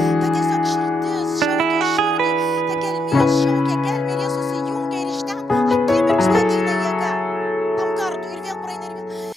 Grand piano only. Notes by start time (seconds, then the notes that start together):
Already playing: E3 D4 F#4 G#4
3.12 C#3 C#4
3.17 E4 B4
5.50 B3 G#4
5.71 B4
5.88 E4 C#5
6.09 G#4 E5
6.18 F#3
6.24 E4
6.29 G#4
6.35 A4